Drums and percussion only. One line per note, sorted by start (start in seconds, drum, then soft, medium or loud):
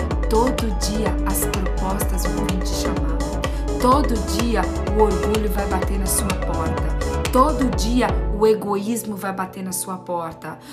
0.11 kick loud
0.11 closed hi-hat medium
0.23 cross-stick medium
0.23 closed hi-hat soft
0.35 open hi-hat loud
0.47 cross-stick medium
0.47 closed hi-hat medium
0.58 finger snap loud
0.58 kick loud
0.58 closed hi-hat medium
0.71 closed hi-hat soft
0.82 cross-stick medium
0.82 open hi-hat medium
0.95 closed hi-hat medium
1.06 kick loud
1.06 cross-stick medium
1.06 closed hi-hat medium
1.18 closed hi-hat soft
1.30 open hi-hat loud
1.42 cross-stick medium
1.42 closed hi-hat medium
1.54 finger snap loud
1.54 kick loud
1.54 closed hi-hat medium
1.66 cross-stick medium
1.66 closed hi-hat soft
1.77 open hi-hat loud
1.90 closed hi-hat medium
2.01 kick loud
2.01 cross-stick medium
2.01 closed hi-hat medium
2.14 closed hi-hat soft
2.25 cross-stick medium
2.25 open hi-hat loud
2.37 closed hi-hat medium
2.37 mid tom medium
2.49 finger snap loud
2.49 kick loud
2.49 closed hi-hat medium
2.61 cross-stick medium
2.61 closed hi-hat soft
2.73 open hi-hat medium
2.85 cross-stick medium
2.85 closed hi-hat medium
2.85 mid tom medium
2.96 kick loud
2.96 closed hi-hat medium
3.09 closed hi-hat soft
3.20 cross-stick medium
3.20 open hi-hat loud
3.33 closed hi-hat medium
3.44 finger snap loud
3.44 kick loud
3.44 cross-stick medium
3.44 closed hi-hat medium
3.56 closed hi-hat soft
3.68 open hi-hat medium
3.80 cross-stick medium
3.80 closed hi-hat medium
3.92 kick loud
3.92 closed hi-hat medium
4.04 cross-stick medium
4.04 closed hi-hat soft
4.16 open hi-hat loud
4.28 closed hi-hat medium
4.39 finger snap loud
4.39 kick loud
4.39 cross-stick soft
4.39 closed hi-hat medium
4.52 closed hi-hat soft
4.63 cross-stick medium
4.63 open hi-hat medium
4.76 closed hi-hat medium
4.87 kick loud
4.87 closed hi-hat medium
4.99 cross-stick medium
4.99 closed hi-hat soft
5.11 open hi-hat loud
5.23 cross-stick medium
5.23 closed hi-hat medium
5.35 finger snap loud
5.35 kick loud
5.35 closed hi-hat medium
5.47 closed hi-hat soft
5.58 cross-stick medium
5.58 open hi-hat medium
5.71 closed hi-hat medium
5.82 kick loud
5.82 cross-stick medium
5.82 closed hi-hat medium
5.95 closed hi-hat soft
6.06 open hi-hat loud
6.18 cross-stick medium
6.18 closed hi-hat medium
6.18 mid tom medium
6.30 finger snap loud
6.30 kick loud
6.30 closed hi-hat medium
6.42 cross-stick medium
6.42 closed hi-hat soft
6.54 open hi-hat medium
6.66 closed hi-hat medium
6.66 mid tom medium
6.77 kick loud
6.77 cross-stick soft
6.77 closed hi-hat medium
6.90 closed hi-hat soft
7.01 cross-stick medium
7.01 open hi-hat loud
7.14 closed hi-hat medium
7.25 finger snap loud
7.25 kick loud
7.25 closed hi-hat medium
7.38 cross-stick soft
7.38 closed hi-hat soft
7.49 open hi-hat medium
7.61 cross-stick medium
7.61 closed hi-hat medium
7.73 kick loud
8.09 kick loud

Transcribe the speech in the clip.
Todo dia as propostas vão vir te chamar. Todo dia o orgulho vai bater na sua porta. Todo dia o egoísmo vai bater na sua porta.